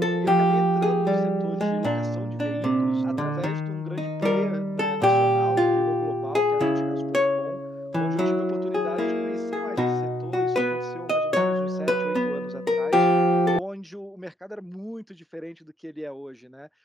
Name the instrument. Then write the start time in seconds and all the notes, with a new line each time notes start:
hollow-body jazz guitar
Already playing: A#2 F3 D4 A#4
0.02 A4
0.27 F3 G4
0.82 G#4
1.07 G3
1.61 G#3
1.84 A#2 D4
2.40 D4
2.64 C3
3.18 D3
3.44 D#3
3.98 D#4
4.22 G3 A#4
4.79 A4
5.02 A#2 G4
5.57 F4
6.35 G#4
6.60 C#3 E4
7.15 C#5
7.94 E3
8.19 F#3 E4
8.74 G#4
8.98 A#3 E4
9.53 G#4
9.77 B2 D#4 F#4
10.33 F#4
10.56 B3 B4
11.09 D#5
11.33 F#3 C#5
11.88 B4
12.15 B3
12.67 A#4
12.93 F3 G4
13.47 A4